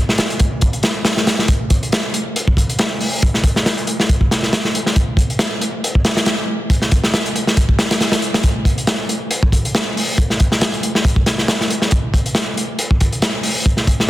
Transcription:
0.09 snare
0.18 snare, closed hi-hat
0.30 closed hi-hat
0.39 kick, closed hi-hat
0.61 kick, closed hi-hat
0.73 closed hi-hat
0.83 snare, closed hi-hat
1.05 snare, closed hi-hat
1.17 snare
1.27 snare, closed hi-hat
1.39 snare
1.48 kick, closed hi-hat
1.70 kick, closed hi-hat
1.83 closed hi-hat
1.92 snare, closed hi-hat
2.14 closed hi-hat
2.36 closed hi-hat
2.48 kick
2.57 kick, closed hi-hat
2.69 closed hi-hat
2.79 snare, closed hi-hat
3.00 open hi-hat
3.22 kick, closed hi-hat
3.34 snare
3.44 kick, closed hi-hat
3.56 snare
3.66 snare, closed hi-hat
3.78 closed hi-hat
3.87 closed hi-hat
4.00 snare
4.09 kick, closed hi-hat
4.21 kick
4.31 snare, closed hi-hat
4.43 snare
4.53 snare, closed hi-hat
4.65 snare
4.75 closed hi-hat
4.86 snare
4.96 kick, closed hi-hat
5.17 kick, closed hi-hat
5.30 closed hi-hat
5.39 snare, closed hi-hat
5.61 closed hi-hat
5.84 closed hi-hat
5.95 kick
6.05 snare, closed hi-hat
6.17 snare, closed hi-hat
6.26 snare, closed hi-hat
6.70 kick, closed hi-hat
6.82 snare
6.91 kick, closed hi-hat
7.04 snare
7.14 snare, closed hi-hat
7.26 closed hi-hat
7.36 closed hi-hat
7.47 snare
7.57 kick, closed hi-hat
7.69 kick
7.79 snare, closed hi-hat
7.91 snare, closed hi-hat
8.01 snare, closed hi-hat
8.12 snare, closed hi-hat
8.22 closed hi-hat
8.34 snare, closed hi-hat
8.43 kick, closed hi-hat
8.65 kick, closed hi-hat
8.78 closed hi-hat
8.87 snare, closed hi-hat
9.09 closed hi-hat
9.31 closed hi-hat
9.43 kick
9.52 kick, closed hi-hat
9.65 closed hi-hat
9.75 snare, closed hi-hat
9.97 open hi-hat
10.18 kick, closed hi-hat
10.30 snare
10.40 kick, closed hi-hat
10.52 snare
10.61 snare, closed hi-hat
10.74 closed hi-hat
10.83 closed hi-hat
10.95 snare
11.05 kick, closed hi-hat
11.16 kick
11.26 snare, closed hi-hat
11.38 snare
11.48 snare, closed hi-hat
11.61 snare
11.70 closed hi-hat
11.82 snare
11.91 kick, closed hi-hat
12.14 kick, closed hi-hat
12.26 closed hi-hat
12.35 snare, closed hi-hat
12.57 closed hi-hat
12.79 closed hi-hat
12.91 kick
13.00 kick, closed hi-hat
13.12 closed hi-hat
13.22 snare, closed hi-hat
13.43 open hi-hat
13.66 kick, closed hi-hat
13.77 snare
13.87 kick, closed hi-hat
14.00 snare

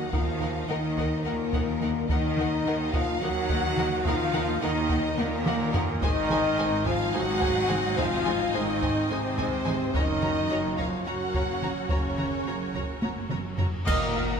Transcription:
Already playing: F#3 A#3 D#4 F#4 D#5 F#5 A#5
0.11 D#2 D#3 F3 A#3 D#4 F4 A#4 F5 F#5, taiko
0.40 A#3 D#4 A#4 F#5, taiko mid
0.69 D#2 D#3 A#3 D#4 A#4 D#5 F#5
0.97 A#3 D#4 A#4 F#5, taiko
1.23 D#2 A#2 D#3 A#3 D#4 A#4 F#5
1.53 A#3 D#4 A#4 F#5, taiko
1.81 A#3 D#4 A#4 F#5, taiko mid
2.07 D#2 D#3 A#3 D#4 A#4 D#5 F#5 A#5, taiko
2.37 A#3 D#4 A#4 F#5, taiko mid
2.65 D#2 D#3 A#3 D#4 A#4 F#5
2.92 F3 A#3 D#4 F4 A#4 F5 F#5, taiko
3.20 D#2 D#3 F#3 A#3 D#4 F#4 A#4 F#5
3.49 A#3 D#4 A#4 F#5, taiko
3.77 A#3 D#4 A#4 F#5, taiko mid
4.04 D#2 D#3 F3 A#3 D#4 F4 A#4 F5 F#5, taiko
4.33 A#3 D#4 A#4 F#5, taiko mid
4.61 D#2 D#3 A#3 D#4 A#4 D#5 F#5
4.89 A#3 D#4 A#4 F#5, taiko
5.17 D#2 A#2 D#3 A#3 D#4 A#4 F#5, taiko high
5.45 A#3 D#4 A#4 F#5, taiko mid
5.74 A#3 D#4 A#4 F#5, taiko low
6.02 G#1 G#2 D#3 G#3 C4 D#4 C5 D#5 G#5, taiko
6.30 G#3 D#4 C5 G#5, taiko mid
6.58 G#1 G#2 G#3 D#4 C5 G#5
6.85 F3 G#3 D#4 F4 C5 F5 G#5, taiko
7.13 G#1 G#2 F#3 G#3 D#4 F#4 C5 F#5 G#5
7.40 G#3 D#4 C5 G#5, taiko
7.68 G#3 D#4 C5 G#5, taiko mid
7.97 G#1 G#2 F3 G#3 D#4 F4 C5 F5 G#5, taiko
8.25 G#3 D#4 C5 G#5, taiko mid
8.54 G#1 G#2 D#3 G#3 D#4 C5 D#5 G#5
8.81 G#3 D#4 C5 G#5, taiko
9.10 G#1 G#2 C3 G#3 C4 D#4 C5 G#5
9.38 G#3 D#4 C5 G#5, taiko
9.66 G#3 D#4 C5 G#5, taiko mid
9.93 F#1 F#2 D#3 C#4 D#4 F#4 A#4 C#5 D#5 A#5, taiko
10.22 C#4 F#4 C#5 A#5, taiko mid
10.50 F#1 F#2 C#4 F#4 C#5 A#5
10.78 F3 C#4 F4 F#4 C#5 F5 A#5, taiko
11.05 F#1 F#2 F#3 C#4 F#4 C#5 F#5 A#5
11.34 C#4 F#4 C#5 A#5, taiko
11.62 C#4 F#4 C#5 A#5, taiko mid
11.89 F#1 F#2 C#3 C#4 F#4 C#5 A#5, taiko
12.18 C#4 F#4 C#5 A#5, taiko mid
12.46 F#1 F#2 C#4 F#4 C#5 A#5
12.74 C#4 F#4 C#5 A#5, taiko
13.02 F#1 F#2 C#4 F#4 C#5 A#5, taiko high
13.30 C#4 F#4 C#5 A#5, taiko mid
13.57 C#4 F#4 C#5 A#5, taiko low
13.85 D#2 A#2 D#3 A#3 D#4 A#4 D#5 F5 F#5 A#5, concert bass drum, taiko, crash
14.15 D#2 D#5 F5

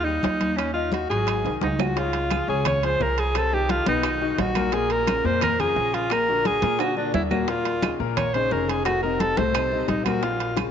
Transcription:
Already playing: D#2
0.04 G3 D#4 G4, high conga
0.23 D#2, high bongo, low bongo, high conga, high timbale, low timbale
0.40 A#3 A#4, high conga, high timbale
0.57 C#4, high bongo, high conga, high timbale, claves
0.74 D#4 F4 D#5, high bongo, high conga
0.92 F#4, high bongo, high conga, high timbale, low timbale
1.10 G#1 F#3 F#4 G#4, high conga, high timbale
1.27 high bongo, high conga, high timbale, claves
1.44 C2 D#3 D#4, high bongo, high conga, high timbale
1.61 C#2 D#4, high bongo, low bongo, high conga, high timbale
1.79 F3 F4 F#4, high bongo, high conga, low timbale, claves
1.96 C#3 C#4 F4 C#5, high bongo, high timbale
2.13 high conga, high timbale
2.30 F3 F4 G#4, high bongo, high conga, high timbale, claves
2.48 C#2 C#3 C#4 G#4 C#5, high conga
2.65 C#5, high bongo, high conga, low conga, high timbale, claves
2.83 F3 F4 G#4 C5, high bongo, high conga, high timbale
3.00 C2 F3 F4 G#4 A#4, high bongo, low bongo, high conga, low timbale
3.18 G#4, high bongo, high conga, high timbale
3.35 C3 C4 A4 C5, high bongo, high conga, high timbale, claves
3.52 D#3 D#4 G4, high conga
3.69 F4, high bongo, high conga, high timbale
3.86 B1 B2 B3 D#4 B4, high conga, high timbale
4.03 D#3 D#4 F#4, high bongo, high conga, high timbale, claves
4.21 D#3 D#4 F#4, high bongo, high conga
4.38 A#1 F#4, high bongo, low bongo, high conga, high timbale, low timbale
4.55 A#2 A#3 A#4, high bongo, high conga, high timbale, claves
4.72 A#2 A#3 G#4 A#4, high bongo, high timbale
4.90 A#4, high conga, high timbale
5.06 C#3 C#4 F4, high bongo, high conga, high timbale, claves
5.24 F2 A#2 A#3 A#4 C5, high conga
5.41 A#4, high bongo, high conga, low conga, high timbale, claves
5.59 C#3 C#4 F4 G#4, high bongo, high conga, low conga, high timbale
5.76 A#1 C#3 C#4 F4, high bongo, low bongo, high conga
5.93 F4, high bongo, high conga, high timbale
6.10 A#2 A#3 A#4, high bongo, high conga, high timbale, claves
6.28 D3 D4 F#4, high conga
6.45 G#4, high bongo, high conga, high timbale
6.62 A#2 A#3 A#4, high conga, high timbale
6.79 D3 D4 F#4, high bongo, high conga, high timbale, claves
6.97 D3 D4 F#4, high bongo, high conga
7.13 D#2 E4, high bongo, low bongo, high conga, low timbale
7.31 A#2 A#3 F#4 A#4, high bongo, high conga, low timbale, claves
7.48 A#2 A#3 F4 A#4, high bongo, high conga, high timbale
7.65 high conga, high timbale
7.82 C#3 C#4 D#4, high bongo, high conga, high timbale, claves
7.99 A#1 A#2 A#3 A#4, high conga
8.17 C#5, high bongo, high conga, low conga, high timbale, claves
8.34 C#3 C#4 D#4 C5, high bongo, high conga, high timbale
8.51 F1 C#3 C#4 D#4 A#4, high bongo, low bongo, high conga
8.68 G#4, high bongo, high conga, high timbale
8.85 A2 A3 F#4 A4, high bongo, high conga, high timbale, claves
9.03 C3 C4 D#4 A#4, high conga
9.20 A4, high bongo, high conga, high timbale
9.37 C2 A2 A3 A4 C5, high conga, high timbale
9.54 C3 C4 D#4, high bongo, high conga, high timbale, claves
9.72 C3 C4 D#4, high bongo, high conga
9.88 A#1 D#4, high bongo, low bongo, high conga, high timbale
10.04 A#2 A#3 F#4 A#4, high bongo, high conga, high timbale, claves
10.22 A#2 A#3 F4 A#4, high bongo, high conga, high timbale
10.40 high conga, high timbale
10.57 C#3 C#4 F4, high bongo, high conga, high timbale, claves

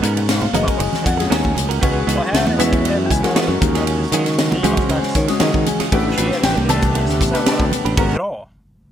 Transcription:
Already playing: G#3 C#4 F#4 B4 F#5
0.02 G#2 B3 C#4 F#4 A#4, hi-hat pedal, ride
0.16 muted clean electric guitar stroke, ride
0.29 F5, snare, ride
0.42 muted clean electric guitar stroke, high conga
0.53 F#1 G#3 B3 C#4 F#4 G#4 A#4 D#5, hi-hat pedal, ride, low conga
0.67 muted clean electric guitar stroke, kick, ride
0.79 F#1, muted clean electric guitar stroke, ride
0.93 muted fingered electric bass stroke, snare, low conga
1.04 F2 F#5, muted clean electric guitar stroke, kick, hi-hat pedal, ride
1.17 G#3 C#4 F#4 G#4, muted clean electric guitar stroke, snare, ride
1.30 D#2 B3 C#4 F#4 A#4, snare, ride
1.43 muted clean electric guitar stroke, kick, high conga
1.55 C#2, muted clean electric guitar stroke, hi-hat pedal, ride, low conga
1.69 C#4 F#4 A#4, ride
1.79 C#2 E3 G#3 B3 C#4 D#4 E4 F#4 B4 G5, kick, ride
1.84 G#5
2.07 C#2 E3 B3 D#4 F#4, hi-hat pedal, ride
2.21 muted clean electric guitar stroke
2.33 C#2 F#5, snare, ride
2.47 E2, muted clean electric guitar stroke, high conga
2.56 E3 G#3 B3 C#4 D#4 F#4 B4 D#5 E5, hi-hat pedal, ride, low conga
2.73 muted clean electric guitar stroke, kick, ride, high conga
2.85 muted clean electric guitar stroke, ride
2.97 F#2
3.06 G5
3.10 C#2 G#5, muted clean electric guitar stroke, kick, hi-hat pedal, ride
3.23 G#3 C#4 F#4 A#4, muted clean electric guitar stroke, snare, ride
3.35 E3 B3 D#4 F#4, muted fingered electric bass stroke, snare, ride
3.48 F#2, muted clean electric guitar stroke
3.60 D#2 C#3 G#3 C#4 F#4 A#4, muted clean electric guitar stroke, kick, hi-hat pedal, ride, low conga
3.75 C#4 F4 G#4, snare, ride
3.87 ride
4.12 D#3 F#3 C#4 F4 G#4, hi-hat pedal, ride
4.26 muted clean electric guitar stroke, snare, ride
4.38 snare, ride
4.52 muted clean electric guitar stroke, high conga
4.63 C#2 F#3 G#3 C#4 F4 F#4 G#4 C5, hi-hat pedal, ride, low conga
4.77 muted clean electric guitar stroke, kick, ride, high conga
4.89 C#2, muted clean electric guitar stroke, ride
5.03 snare
5.15 D#3 C#5, muted clean electric guitar stroke, kick, hi-hat pedal, ride
5.28 G#3 C#4 F#4 G#4, muted clean electric guitar stroke, snare, ride
5.40 D#3 F#3 C#4 F4 G#4 D#5, snare, ride
5.54 D#3, muted clean electric guitar stroke, kick
5.66 G#5, muted clean electric guitar stroke, hi-hat pedal, ride, low conga
5.80 C#4 F4 G#4, muted fingered electric bass stroke, snare, ride
5.92 A1 C3 A3 B3 C4 D4 G4 B4 F#5, kick, ride
6.17 A1 C4 D4 G4 B4, hi-hat pedal, ride
6.31 muted clean electric guitar stroke, snare
6.43 A1 G5, snare, ride
6.57 C2, muted clean electric guitar stroke, high conga
6.68 A3 C4 D4 G4 B4 A5, hi-hat pedal, ride, low conga
6.82 muted clean electric guitar stroke, kick, ride, high conga
6.95 E5, muted clean electric guitar stroke, ride
7.08 D2, snare
7.21 A1, muted clean electric guitar stroke, kick, hi-hat pedal, ride
7.33 A3 D4 G4 B4, muted clean electric guitar stroke, snare, ride
7.46 C4 D4 G4 B4 A5, muted fingered electric bass stroke, snare, ride
7.59 D2, muted clean electric guitar stroke, kick
7.72 muted clean electric guitar stroke, hi-hat pedal, ride, low conga
7.85 A1 D4 G4 B4, ride
7.97 G#1 C#3 G#3 B3 C#4 F#4 A#4 B4 A#5, kick, ride

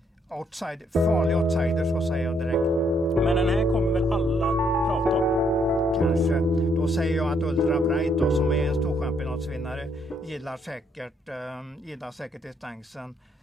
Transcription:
0.95 E2 E3 E4 G#4 B4 D#5
2.53 E4 G#4 B4 C#5
3.16 A1 A2 E4 F#4 A4 C#5
4.43 C#6
4.59 A5
4.75 G#5
5.05 E4 F#4 A4 C#5 F#5
5.22 F#5
5.38 E5
5.69 E5
6.00 E2 E3 D#4 E4 G#4 B4
7.58 D#4 E4 G#4 B4
8.21 D2 D3 D4 F#4 A4 B4
10.10 D4 F#4 A4 B4
10.58 A4 F#5
10.74 G#4 E5
10.89 F#4 D5

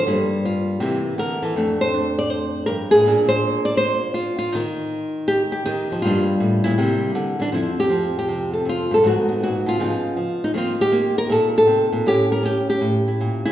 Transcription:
Already playing: C5
0.07 G2 G3 A#3 D4
0.45 F4
0.80 C3 E3 A#3 E4 G4
1.18 D3 A#4
1.42 E3 A4
1.56 F2 A3 D4
1.81 C5
1.94 D4
2.19 D5
2.30 C5
2.66 G2 A#4
2.91 A2 G#4
3.06 A#2 A#3 D4
3.29 C5
3.65 D5
3.77 C5
4.14 F4
4.39 F4
4.52 D#3 D#4
5.28 G4
5.52 G4
5.66 D#3 D#4
5.92 F3
6.02 G2 G3 A#3 F4
6.07 D4
6.40 A2
6.64 A#2 E4
6.78 C3 G3 A#3
7.15 D3
7.40 E3 D4
7.52 F2 F3 C4 E4
7.80 G4
7.89 F3 C4
8.19 G4
8.28 C3
8.53 A4
8.65 F2 F4
8.91 G2 A4
9.04 G#2 D#3 B3 F#4
9.29 B3
9.43 A#2 F#4
9.66 B2 F4
9.79 C#3 F3 B3 D#4
10.17 F3
10.44 D#4
10.54 D#3 A#3 C4 F4
10.81 G4
10.92 A#3
11.18 A#4
11.29 A#2 A4
11.58 A4
11.67 C3
11.93 A#2
12.06 A2 C#4 E4 G4
12.32 A#4
12.43 C#4 G4
12.70 G4
12.81 A2
13.08 E4
13.21 A#2
13.45 C#3 E4

